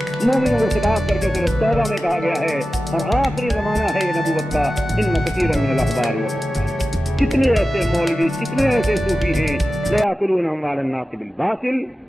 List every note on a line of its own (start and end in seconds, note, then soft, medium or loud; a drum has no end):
0.00 0.83 D3 loud
0.00 0.57 F#3 medium
0.00 1.45 D4 medium
0.00 1.45 F#4 medium
0.00 0.47 B4 loud
0.00 1.45 B4 medium
0.00 finger snap medium
0.07 0.45 A3 loud
0.07 finger snap medium
0.07 shaker soft
0.14 finger snap soft
0.20 2.23 B3 medium
0.20 shaker medium
0.33 closed hi-hat medium
0.33 shaker soft
0.45 0.53 A1 medium
0.45 2.11 A3 medium
0.45 0.59 D5 medium
0.45 1.23 D5 loud
0.45 closed hi-hat soft
0.45 shaker soft
0.58 0.88 F#3 medium
0.58 shaker soft
0.71 kick loud
0.71 shaker medium
0.83 1.15 E1 loud
0.83 1.00 D3 medium
0.83 closed hi-hat medium
0.96 1.26 B2 loud
0.96 1.20 D5 medium
0.96 closed hi-hat soft
0.96 shaker soft
1.09 kick loud
1.21 1.30 A1 medium
1.21 1.51 D3 loud
1.21 1.49 C#5 loud
1.21 kick medium
1.21 shaker medium
1.35 1.43 E2 loud
1.35 1.51 F#3 medium
1.35 closed hi-hat medium
1.35 shaker soft
1.47 1.55 B1 loud
1.47 1.77 B2 medium
1.47 5.50 B3 medium
1.47 3.49 A4 medium
1.47 1.74 B4 loud
1.47 3.48 D5 medium
1.47 kick loud
1.47 closed hi-hat soft
1.47 shaker soft
1.72 1.80 B1 loud
1.72 2.86 D3 medium
1.72 2.74 A4 medium
1.72 1.86 D5 medium
1.85 2.60 F#3 medium
1.85 closed hi-hat medium
1.85 shaker medium
1.97 finger snap medium
1.97 closed hi-hat soft
1.97 shaker soft
2.10 2.48 A3 medium
2.10 shaker soft
2.22 4.26 B3 medium
2.22 2.47 D5 medium
2.35 closed hi-hat medium
2.35 shaker soft
2.48 4.14 A3 medium
2.48 closed hi-hat soft
2.48 shaker soft
2.61 2.91 F#3 medium
2.61 shaker soft
2.73 2.97 F#5 medium
2.73 kick loud
2.73 shaker medium
2.87 3.04 D3 medium
2.87 closed hi-hat medium
2.87 shaker soft
2.98 3.29 B2 loud
2.98 3.23 D5 medium
2.98 closed hi-hat soft
2.98 shaker soft
3.12 kick loud
3.24 3.32 D2 medium
3.24 3.55 D3 loud
3.24 finger snap medium
3.24 kick medium
3.38 3.55 F#3 medium
3.38 closed hi-hat medium
3.38 shaker soft
3.50 3.58 D2 loud
3.50 3.80 B2 loud
3.50 5.51 D3 medium
3.50 5.51 F#4 medium
3.50 3.74 D5 medium
3.50 4.48 A5 loud
3.50 kick loud
3.50 closed hi-hat soft
3.50 shaker soft
3.75 3.83 D2 loud
3.75 4.89 D3 loud
3.75 shaker medium
3.88 4.64 F#3 medium
3.88 closed hi-hat medium
3.88 shaker soft
4.01 finger snap medium
4.01 closed hi-hat soft
4.01 shaker soft
4.14 4.51 A3 loud
4.14 shaker soft
4.25 7.37 B3 loud
4.25 4.40 D5 medium
4.25 shaker medium
4.39 closed hi-hat medium
4.39 shaker soft
4.51 4.60 B1 medium
4.51 6.17 A3 medium
4.51 5.57 F#5 loud
4.51 closed hi-hat soft
4.51 shaker soft
4.64 4.94 F#3 medium
4.64 shaker soft
4.76 5.01 D5 medium
4.76 kick loud
4.76 shaker medium
4.89 5.21 A1 loud
4.89 5.07 D3 medium
4.89 closed hi-hat medium
4.89 shaker soft
5.02 5.33 B2 loud
5.02 shaker soft
5.15 kick loud
5.27 5.37 B1 medium
5.27 5.58 D3 loud
5.27 finger snap medium
5.27 kick medium
5.27 shaker medium
5.40 5.49 A1 loud
5.40 5.58 F#3 medium
5.40 closed hi-hat medium
5.53 5.62 A1 loud
5.53 7.04 C#3 loud
5.53 7.55 A3 medium
5.53 7.55 G4 medium
5.53 5.67 C#5 medium
5.53 7.55 C#5 medium
5.53 6.07 E5 loud
5.53 kick medium
5.53 closed hi-hat soft
5.53 shaker soft
5.78 5.87 A1 loud
5.78 6.92 E3 loud
5.78 shaker medium
5.87 shaker medium
5.91 6.66 G3 medium
5.91 closed hi-hat medium
5.91 shaker soft
5.95 shaker soft
6.03 6.28 C#5 medium
6.03 7.06 C#5 medium
6.03 finger snap medium
6.03 closed hi-hat soft
6.03 shaker soft
6.17 6.54 A3 loud
6.29 7.88 C#4 loud
6.29 shaker medium
6.42 closed hi-hat medium
6.42 shaker soft
6.55 6.63 G1 medium
6.55 8.20 A3 loud
6.55 closed hi-hat soft
6.55 shaker soft
6.67 7.11 G3 medium
6.67 shaker soft
6.79 6.94 C#5 medium
6.79 kick loud
6.79 shaker medium
6.93 7.24 E1 loud
6.93 7.11 E3 medium
6.93 closed hi-hat medium
6.93 shaker soft
7.06 7.61 C#3 loud
7.06 closed hi-hat soft
7.06 shaker soft
7.19 kick medium
7.31 7.39 G1 medium
7.31 7.61 E3 loud
7.31 7.55 C#5 medium
7.31 finger snap medium
7.31 kick medium
7.31 shaker medium
7.44 7.52 E2 loud
7.44 7.61 G3 medium
7.44 closed hi-hat medium
7.56 7.65 A1 loud
7.56 7.87 B2 loud
7.56 9.57 D4 medium
7.56 9.58 F#4 medium
7.56 9.57 B4 medium
7.56 8.28 E5 loud
7.56 kick loud
7.56 closed hi-hat soft
7.56 shaker soft
7.81 7.90 A1 loud
7.81 8.96 D3 loud
7.81 shaker medium
7.95 8.70 F#3 medium
7.95 closed hi-hat medium
7.95 shaker soft
8.06 8.21 D5 medium
8.06 finger snap medium
8.06 closed hi-hat soft
8.06 shaker soft
8.20 8.58 A3 loud
8.20 shaker soft
8.29 shaker soft
8.33 10.04 B3 loud
8.33 shaker medium
8.38 shaker soft
8.45 closed hi-hat medium
8.45 shaker soft
8.57 8.66 A1 medium
8.57 10.04 A3 medium
8.57 8.82 D5 medium
8.57 9.30 D5 loud
8.57 closed hi-hat soft
8.57 shaker soft
8.71 9.01 F#3 medium
8.71 shaker soft
8.84 kick loud
8.84 shaker medium
8.96 9.27 E1 loud
8.96 9.14 D3 medium
8.96 closed hi-hat medium
8.96 shaker soft
9.09 9.39 B2 loud
9.09 closed hi-hat soft
9.09 shaker soft
9.21 kick loud
9.33 9.42 A1 medium
9.33 9.65 D3 loud
9.33 9.49 D5 medium
9.33 10.04 D5 loud
9.33 kick medium
9.33 shaker medium
9.47 9.55 E2 loud
9.47 9.65 F#3 medium
9.47 closed hi-hat medium
9.47 shaker soft
9.60 9.68 B1 loud
9.60 9.90 B2 loud
9.60 10.04 B3 medium
9.60 10.04 A4 medium
9.60 10.04 D5 medium
9.60 kick loud
9.60 closed hi-hat soft
9.60 shaker soft
9.73 shaker soft
9.83 9.94 B1 loud
9.83 10.04 D3 loud
9.83 10.04 D5 medium
9.83 shaker medium
9.98 10.04 F#3 medium
9.98 closed hi-hat medium
9.98 shaker soft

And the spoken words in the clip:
مومنوں کو خطاب کر کے صرف توبہ میں کہا گیا ہے، اور آخری زمانہ ہے یہ نبوت کا، ان کثیر من الاخبار والرحبان کتنے ایسے مولوی، کتنے ایسے صوفی ہیں لیا کلون اموال الناس بالباطل،